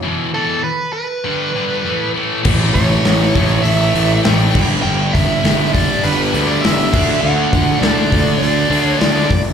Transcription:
0.03 E2 B2 E3
0.34 E2 B2 E3 A4
0.64 B4
0.93 B4
1.24 G2 D3 G3
1.55 G2 D3 G3
1.84 A2 E3 A3
2.14 A2 E3 A3
2.43 A1 A2 E3 A3, kick, crash
2.74 A1 C#5, kick, open hi-hat
3.05 A1, snare, open hi-hat
3.35 A1 A2 E3 A3, kick, open hi-hat
3.62 A1 E5, open hi-hat
3.94 A1 A2 E3 A3, open hi-hat
4.24 A1 A2 E3 A3 G5, snare, open hi-hat
4.53 G1 G2 D3 G3, kick, crash
4.82 G1 G5
5.13 G1 E5, kick, open hi-hat
5.44 G1 G2 D3 G3, snare, open hi-hat
5.73 D5, kick, open hi-hat
6.04 G1 G2 D3 G3 B4, open hi-hat
6.33 D2 G2 D3 G3, open hi-hat
6.47 D5
6.61 G1 E5, snare, open hi-hat
6.92 D2 D3 A3 D4, kick, crash
7.21 D2 F#5
7.53 D2, kick, open hi-hat
7.79 D2 D3 A3 D5, open hi-hat
7.83 D4, snare
8.12 D2, kick, open hi-hat
8.38 D2 D3 A3 D5
8.43 D4, open hi-hat
8.70 D2 D3 A3 D4, open hi-hat
8.83 C#5
8.99 D2 D5, snare, open hi-hat
9.31 F#1, kick, open hi-hat

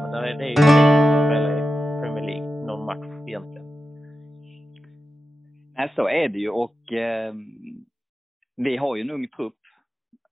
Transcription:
Already playing: D3 A3 D4 F4
0.56 D3
0.62 A3
0.67 D4 D5

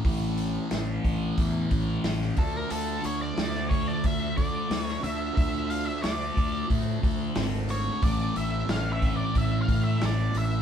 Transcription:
Already playing: E3 D4 E4
0.04 A1 A2 E3 A3 G4, kick, open hi-hat
0.38 open hi-hat
0.71 A1, snare, open hi-hat
1.04 A1, kick, open hi-hat
1.38 E2, kick, open hi-hat
1.71 A1, kick, open hi-hat
2.04 A1, snare, open hi-hat
2.21 snare
2.36 D2 D3 F3 A3 D4 F4 A4, kick, open hi-hat
2.57 A#4
2.70 D2 A4, open hi-hat
3.04 D2 C#5, open hi-hat
3.21 D5
3.38 D2, snare, open hi-hat
3.55 snare
3.70 C#5, kick, open hi-hat
3.87 D5
4.04 D2 E5, kick, open hi-hat
4.37 D3 D5, kick, open hi-hat
4.70 D2, snare, open hi-hat
4.81 C#5
4.88 snare
5.03 D2 D3 A3 D4 E5, open hi-hat
5.36 D2 E5, kick, open hi-hat
5.70 F5, open hi-hat
5.85 E5
6.03 D2 D5, snare, open hi-hat
6.37 D2, kick, open hi-hat
6.70 A2, kick, open hi-hat
7.03 D2, kick, open hi-hat
7.36 G#1, snare, open hi-hat
7.69 C#5, open hi-hat
8.02 A1 A2 E3 A3 E4 D5, kick, open hi-hat
8.36 A1 E5, open hi-hat
8.69 A1 F5, snare, open hi-hat
8.93 E5
9.02 kick, open hi-hat
9.17 D5
9.35 A1 E5, kick, open hi-hat
9.62 F5
9.68 A2, kick, open hi-hat
9.84 E5
10.01 A1, snare, open hi-hat
10.06 D5
10.35 A1 E5, open hi-hat

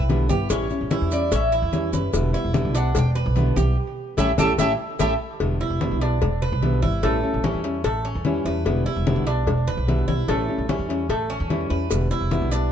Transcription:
Already playing: B4
0.00 B1
0.09 B2 D3 G3 B3 E4, cowbell, high conga, maracas
0.29 G1 G3 B3 E4 G4, high conga, maracas
0.50 A1 E3 G3 C#4 E4, cowbell, high conga, maracas
0.70 G3 C#4 E4, high conga, maracas
0.81 A1
0.91 E3 G3 C#4 E4, cowbell, high conga, maracas
1.01 E2
1.11 G3 C#4 E4 D5, cowbell, high conga, maracas
1.32 A1 C#4 E5, muted nylon-string guitar stroke, cowbell, high conga, maracas
1.52 E4, high conga, maracas
1.62 E2
1.73 E3 G3 C#4 E4, cowbell, high conga, maracas
1.92 F#1 G3 C#4 E4 B4, high conga, maracas
2.13 E1 B2 D3 G3 B3 E4, cowbell, high conga, maracas
2.33 G3 B3 E4, high conga, maracas
2.44 E1
2.53 B2 D3 G3 B3 E4, cowbell, high conga, maracas
2.65 B1
2.74 G3 B3 D4 E4 F#5, cowbell, maracas
2.95 E1, muted nylon-string guitar stroke, cowbell, high conga, low conga, maracas
2.99 G5
3.15 B4, high conga, maracas
3.26 B1
3.35 B2 D3 G3 B3 E4, cowbell, high conga, maracas
3.56 B1 G3 B3 E4 G4, high conga, maracas
4.17 A1 G3 A3 C#4 E4 G4 A4 E5 G5 A5, cowbell, high conga, maracas
4.38 A1 G3 A3 C#4 E4 G4 A4 E5 G5 A5, cowbell, high conga, maracas
4.58 A1 G3 A3 C#4 E4 G4 A4 E5 G5 A5, cowbell, high conga, maracas
4.99 A1 G3 A3 C#4 E4 G4 A4 E5 G5 A5, cowbell, high conga, maracas
5.40 E1 B2 D3 G3 B3 E4, cowbell, high conga
5.60 G3 B3 E4, high conga
5.70 E1
5.81 B2 D3 G3 B3 E4, cowbell, high conga
5.91 B1
6.01 G3 B3 D4 E4, cowbell
6.21 E1, muted nylon-string guitar stroke, cowbell, high conga, low conga
6.42 B4, high conga, low conga
6.52 B1
6.62 B2 D3 G3 B3 E4, cowbell, high conga
6.82 G1 G3 B3 E4, high conga
7.03 A1 E3 G3 A3 C#4 E4, cowbell, high conga
7.23 G3 C#4 E4, high conga
7.34 A1
7.43 E3 G3 C#4 E4, cowbell, high conga
7.54 E2
7.64 G3 C#4 E4, cowbell, high conga
7.84 A1 A3, muted nylon-string guitar stroke, cowbell, high conga
8.05 C#4, high conga
8.15 E2
8.25 E3 G3 C#4 E4, cowbell, high conga
8.45 E2 G3 C#4 E4 B4
8.65 E1 B2 D3 G3 B3 E4, cowbell, high conga
8.86 G3 B3 E4, high conga
8.96 E1
9.06 B2 D3 G3 B3 E4, cowbell, high conga
9.16 B1
9.27 G3 B3 D4 E4, cowbell
9.47 E1, muted nylon-string guitar stroke, cowbell, high conga, low conga
9.67 B4, high conga, low conga
9.77 B1
9.87 B2 D3 G3 B3 E4, cowbell, high conga
10.08 B1 G3 B3 E4, high conga
10.28 A1 E3 G3 A3 C#4 E4, cowbell, high conga
10.48 G3 C#4 E4, high conga
10.58 A1
10.68 E3 G3 C#4 E4, cowbell, high conga
10.79 E2
10.89 G3 C#4 E4, cowbell, high conga
11.09 A1 A3, muted nylon-string guitar stroke, cowbell, high conga
11.30 C#4, high conga
11.40 E2
11.49 E3 G3 C#4 E4, cowbell, high conga
11.70 E2 G3 C#4 E4 B4
11.90 E1 B2 D3 G3 B3 E4, cowbell, high conga, maracas
12.11 G3 B3 E4, high conga, maracas
12.21 E1
12.31 B2 D3 G3 B3 E4, cowbell, high conga, maracas
12.42 B1
12.51 G3 B3 D4 E4, cowbell, maracas

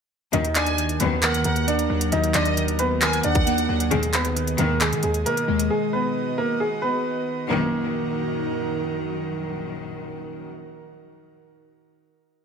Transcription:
0.33 A#1 D#2 F#2 D#3 D#4 F#4 A#4 D#5, closed hi-hat
0.45 closed hi-hat
0.55 D#3 D4 D5 G#5, clap, closed hi-hat
0.66 closed hi-hat
0.78 D#3, closed hi-hat
0.89 closed hi-hat
1.00 A#1 D#2 F#2 D#3 B3 B4, closed hi-hat
1.22 D#3 A#3 A#4 F#5, clap, closed hi-hat
1.34 closed hi-hat
1.44 D#2 D#3 A#3 A#4 F#5, closed hi-hat
1.56 closed hi-hat
1.67 A#3 D4 D5, closed hi-hat
1.79 closed hi-hat
1.90 D#2 F#3
2.01 closed hi-hat
2.12 D#2 D#3 D#4 D#5, closed hi-hat
2.24 closed hi-hat
2.34 D#2 D#3 D4 D5 D#5, clap, closed hi-hat
2.45 closed hi-hat
2.57 D#3, closed hi-hat
2.68 closed hi-hat
2.79 D#3 B3 B4, closed hi-hat
3.01 D#3 A#3 A#4 G#5, clap, closed hi-hat
3.13 closed hi-hat
3.23 D#2 D#3 D4 D5 F#5, closed hi-hat
3.35 kick, closed hi-hat
3.47 A#3, closed hi-hat
3.58 closed hi-hat
3.69 D#2 F#3
3.80 closed hi-hat
3.91 B1 D#2 G#2 D#3 G#3 G#4 D#5, closed hi-hat
4.03 closed hi-hat
4.13 D#3 B3 B4, clap, closed hi-hat
4.25 closed hi-hat
4.36 D#3, closed hi-hat
4.47 closed hi-hat
4.58 B1 D#2 G#2 D#3 A#3 A#4, closed hi-hat
4.81 D#3 G#3 G#4, clap, closed hi-hat
4.92 D#3, closed hi-hat
5.03 D#2 D#3 G#3 G#4, closed hi-hat
5.14 closed hi-hat
5.26 B2 A#3 A#4, closed hi-hat
5.37 closed hi-hat
5.48 D#2 G#3
5.59 closed hi-hat
5.70 G#3 F#4 G#4
5.93 B3 B4
6.38 A#3 A#4
6.60 G#3 G#4
6.82 B3 B4
7.49 A#1 F#2 D#3 A#3 D#4 F#4 A#4

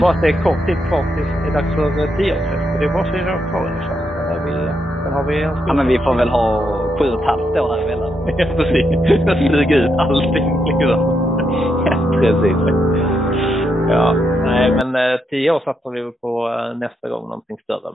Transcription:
Already playing: A1 E2 G2 D5
6.57 B4
7.08 A1 E2 A3 A4
7.62 C4
8.18 D4 B4
8.24 G4
9.29 C5
11.46 B4
12.41 E5
12.55 A4
13.09 G4
13.64 A4
14.19 B4
14.72 C5

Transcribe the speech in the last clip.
bara att det är kort tid kvar tills det är dags för eh, tioårsfest. Det är bara fyra år kvar ungefär. Sen, är vi, sen har vi en stor... Ja, men vi får väl ha sju och ett halvt år däremellan. ja, precis. Suga ut allting liksom. ja, precis. ja, nej, men eh, tio år satsar vi på eh, nästa gång någonting större.